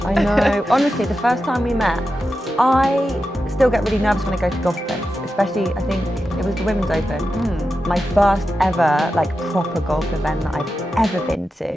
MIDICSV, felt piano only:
0, 0, Header, 1, 2, 480
1, 0, Start_track
1, 0, Key_signature, -4, "minor"
1, 0, Tempo, 512821
1, 1214, Time_signature, 4, 2, 24, 8
1, 10620, End_track
2, 0, Start_track
2, 0, Title_t, "Felt piano"
2, 0, Program_c, 0, 0
2, 14, Note_on_c, 0, 53, 69
2, 102, Note_off_c, 0, 53, 0
2, 148, Note_on_c, 0, 53, 78
2, 249, Note_off_c, 0, 53, 0
2, 388, Note_on_c, 0, 60, 73
2, 489, Note_off_c, 0, 60, 0
2, 628, Note_on_c, 0, 53, 71
2, 698, Note_off_c, 0, 53, 0
2, 868, Note_on_c, 0, 41, 75
2, 938, Note_off_c, 0, 41, 0
2, 974, Note_on_c, 0, 53, 69
2, 1062, Note_off_c, 0, 53, 0
2, 1214, Note_on_c, 0, 53, 76
2, 1302, Note_off_c, 0, 53, 0
2, 1454, Note_on_c, 0, 48, 75
2, 1507, Note_off_c, 0, 48, 0
2, 1694, Note_on_c, 0, 53, 77
2, 1782, Note_off_c, 0, 53, 0
2, 1828, Note_on_c, 0, 53, 71
2, 1929, Note_off_c, 0, 53, 0
2, 2068, Note_on_c, 0, 60, 77
2, 2169, Note_off_c, 0, 60, 0
2, 2308, Note_on_c, 0, 53, 74
2, 2378, Note_off_c, 0, 53, 0
2, 2548, Note_on_c, 0, 41, 73
2, 2618, Note_off_c, 0, 41, 0
2, 2654, Note_on_c, 0, 53, 82
2, 2742, Note_off_c, 0, 53, 0
2, 2894, Note_on_c, 0, 53, 74
2, 2982, Note_off_c, 0, 53, 0
2, 3134, Note_on_c, 0, 48, 81
2, 3187, Note_off_c, 0, 48, 0
2, 3374, Note_on_c, 0, 53, 74
2, 3462, Note_off_c, 0, 53, 0
2, 3508, Note_on_c, 0, 53, 71
2, 3609, Note_off_c, 0, 53, 0
2, 3748, Note_on_c, 0, 60, 69
2, 3849, Note_off_c, 0, 60, 0
2, 3988, Note_on_c, 0, 53, 75
2, 4058, Note_off_c, 0, 53, 0
2, 4228, Note_on_c, 0, 41, 75
2, 4298, Note_off_c, 0, 41, 0
2, 4334, Note_on_c, 0, 53, 76
2, 4422, Note_off_c, 0, 53, 0
2, 4574, Note_on_c, 0, 53, 80
2, 4662, Note_off_c, 0, 53, 0
2, 4814, Note_on_c, 0, 48, 74
2, 4867, Note_off_c, 0, 48, 0
2, 5054, Note_on_c, 0, 53, 78
2, 5142, Note_off_c, 0, 53, 0
2, 5188, Note_on_c, 0, 53, 73
2, 5289, Note_off_c, 0, 53, 0
2, 5428, Note_on_c, 0, 60, 73
2, 5529, Note_off_c, 0, 60, 0
2, 5668, Note_on_c, 0, 53, 73
2, 5738, Note_off_c, 0, 53, 0
2, 5908, Note_on_c, 0, 41, 76
2, 5978, Note_off_c, 0, 41, 0
2, 6014, Note_on_c, 0, 53, 79
2, 6102, Note_off_c, 0, 53, 0
2, 6254, Note_on_c, 0, 53, 77
2, 6342, Note_off_c, 0, 53, 0
2, 6388, Note_on_c, 0, 48, 76
2, 6458, Note_off_c, 0, 48, 0
2, 6494, Note_on_c, 0, 56, 97
2, 6622, Note_off_c, 0, 56, 0
2, 6734, Note_on_c, 0, 65, 73
2, 6862, Note_off_c, 0, 65, 0
2, 6868, Note_on_c, 0, 53, 69
2, 6910, Note_off_c, 0, 53, 0
2, 7108, Note_on_c, 0, 60, 75
2, 7209, Note_off_c, 0, 60, 0
2, 7348, Note_on_c, 0, 53, 75
2, 7418, Note_off_c, 0, 53, 0
2, 7588, Note_on_c, 0, 53, 75
2, 7630, Note_off_c, 0, 53, 0
2, 7694, Note_on_c, 0, 53, 73
2, 7782, Note_off_c, 0, 53, 0
2, 7934, Note_on_c, 0, 53, 81
2, 8022, Note_off_c, 0, 53, 0
2, 8174, Note_on_c, 0, 48, 76
2, 8227, Note_off_c, 0, 48, 0
2, 8414, Note_on_c, 0, 53, 80
2, 8502, Note_off_c, 0, 53, 0
2, 8548, Note_on_c, 0, 53, 74
2, 8649, Note_off_c, 0, 53, 0
2, 8788, Note_on_c, 0, 60, 76
2, 8888, Note_off_c, 0, 60, 0
2, 9028, Note_on_c, 0, 53, 76
2, 9098, Note_off_c, 0, 53, 0
2, 9268, Note_on_c, 0, 53, 73
2, 9310, Note_off_c, 0, 53, 0
2, 9374, Note_on_c, 0, 53, 79
2, 9462, Note_off_c, 0, 53, 0
2, 9613, Note_on_c, 0, 53, 74
2, 9702, Note_off_c, 0, 53, 0
2, 9853, Note_on_c, 0, 48, 81
2, 9907, Note_off_c, 0, 48, 0
2, 10094, Note_on_c, 0, 53, 82
2, 10182, Note_off_c, 0, 53, 0
2, 10228, Note_on_c, 0, 53, 75
2, 10328, Note_off_c, 0, 53, 0
2, 10468, Note_on_c, 0, 60, 77
2, 10568, Note_off_c, 0, 60, 0
2, 10620, End_track
0, 0, End_of_file